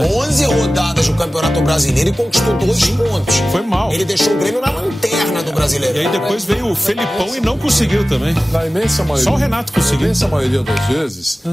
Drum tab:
HH |xxxxxxxxxxxxxxox|xxxxxxxxxxxxxxox|xxxxxxxxxxxxxxox|
SD |----r-----r-r---|----r-----r-r---|-r--r-----r-r---|
BD |o---o---o---o---|o---o---o---o---|o---o---o---o---|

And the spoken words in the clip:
11 rodadas no Campeonato Brasileiro e conquistou dois Sim, pontos. Foi mal. Ele deixou o Grêmio na lanterna do Brasileiro. E aí depois veio o Felipão e não conseguiu também. Na imensa maioria. Só o Renato conseguiu. Na imensa maioria das vezes,